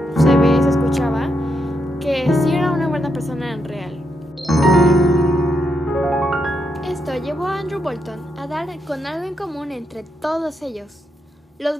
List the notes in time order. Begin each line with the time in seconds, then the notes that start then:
Already playing: D#2 C#3 D#3 F#3 G#3 D#4 F#4 G#4 A#4 F#5
0.16 D#2 C#3
0.23 F#3 C#4
2.26 C#3 F3 D#4
4.49 D#2
4.57 C#3
4.62 F#3 A#5
4.73 F4
5.87 G#4
5.94 C#5
6.03 F5
6.12 G#5
6.22 C#6
6.33 F6
6.44 G#6